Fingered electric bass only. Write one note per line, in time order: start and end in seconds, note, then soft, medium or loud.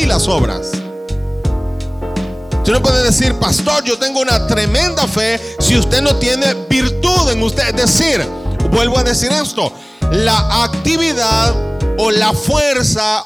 0.03 0.33 F#1 loud
1.10 1.40 F#1 medium
1.45 2.70 F1 loud
2.74 2.86 F#1 medium
2.89 3.19 F1 medium
4.31 5.55 D#2 loud
5.60 5.72 C#2 medium
5.75 6.04 F#1 loud
6.81 7.11 F#1 medium
7.17 8.41 F1 loud
8.45 8.57 F#1 medium
8.60 8.90 F1 loud
10.02 11.27 D#2 loud
11.31 11.43 C#2 medium
11.46 11.76 F#1 loud
12.53 12.61 F#1 medium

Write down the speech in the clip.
y las obras. Usted no puede decir, pastor, yo tengo una tremenda fe si usted no tiene virtud en usted. Es decir, vuelvo a decir esto, la actividad o la fuerza